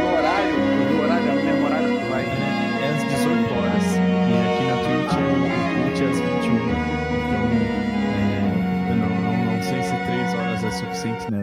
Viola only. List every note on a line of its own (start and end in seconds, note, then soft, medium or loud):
0.00 2.01 B4 medium
2.02 3.55 C#5 medium
3.54 5.08 A#4 medium
5.08 5.84 G#4 medium
5.88 6.71 G#4 medium
6.69 7.52 B4 medium
7.53 8.47 B4 medium
8.45 9.32 A#4 medium
9.40 9.92 A#4 medium
9.90 10.41 B4 medium
10.39 10.62 C#5 medium
10.62 10.86 B4 medium
10.84 11.29 A#4 medium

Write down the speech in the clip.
no horário, tu viu o horário? É no mesmo horário que tu vai. É, é às 18 mestrar? horas. E aqui na Twitch Ah, é o, tá. o cult é às 21. Então. É, eu não, não, não sei se 3 horas é suficiente, né?